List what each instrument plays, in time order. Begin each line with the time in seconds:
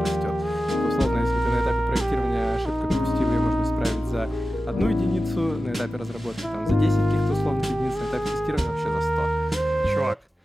Already playing: upright bass D#2, grand piano F3 A#3 F4 D5, flugelhorn G4
0.05 brush sweep, snare, hi-hat pedal
0.43 flugelhorn G#4
0.68 grand piano A#3 C4 D#4, snare
1.00 upright bass A#1, brush sweep, snare
1.05 flugelhorn A#4
1.95 brush sweep, snare, hi-hat pedal
2.01 flugelhorn G4
2.66 flugelhorn D#4
2.90 upright bass A#1, grand piano G#3 C4 C#4 D#4, brush sweep, snare
3.85 grand piano F4, brush sweep, snare, hi-hat pedal
4.07 grand piano G4
4.31 grand piano G#4
4.53 grand piano A#4
4.72 grand piano G3
4.76 grand piano B3 C#4, brush sweep
4.80 upright bass A1, grand piano E4
5.74 brush sweep, snare, hi-hat pedal
6.37 snare
6.43 flugelhorn E4
6.66 upright bass G#1, grand piano D#3 A#3 C4, brush sweep
6.71 grand piano D#4, flugelhorn F4
7.32 flugelhorn G4
7.63 brush sweep, snare, hi-hat pedal
7.96 flugelhorn G#4
8.25 snare
8.57 upright bass D#2, flugelhorn A#4, brush sweep, snare
9.50 flugelhorn A#4, brush sweep, snare, hi-hat pedal
9.55 flugelhorn C5
9.84 upright bass G2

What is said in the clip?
растет. Типа, условно, если ты на этапе проектирования ошибку допустил, ее можно исправить за одну единицу, на этапе разработки там за 10 каких-то условных единиц, на этапе тестирования вообще за 100. Чувак,